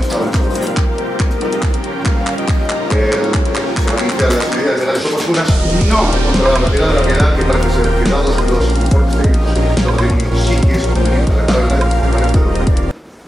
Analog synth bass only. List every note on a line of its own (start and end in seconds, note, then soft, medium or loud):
5.48 5.79 D#1 loud
5.81 6.11 D#1 loud
6.13 6.32 D#1 loud
6.34 6.54 D#1 loud
6.56 6.86 D#1 loud
6.88 7.18 D#1 loud
7.20 7.50 D#1 loud
7.53 7.82 D#1 medium
7.84 8.04 D#1 loud
8.06 8.25 D#1 loud
8.27 8.58 D#1 medium
8.60 8.89 A#1 loud
8.91 9.22 A#1 loud
9.24 9.54 A#1 loud
9.56 9.75 A#1 loud
9.77 9.96 A#1 loud
9.98 10.29 A#1 medium
10.31 10.61 A#1 loud
10.63 10.93 A#1 loud
10.95 11.25 A#1 loud
11.27 11.46 A#1 medium
11.48 11.68 A#1 loud
11.70 12.00 A#1 loud
12.03 12.36 A#1 loud
12.34 12.65 D#1 loud
12.67 12.91 D#1 loud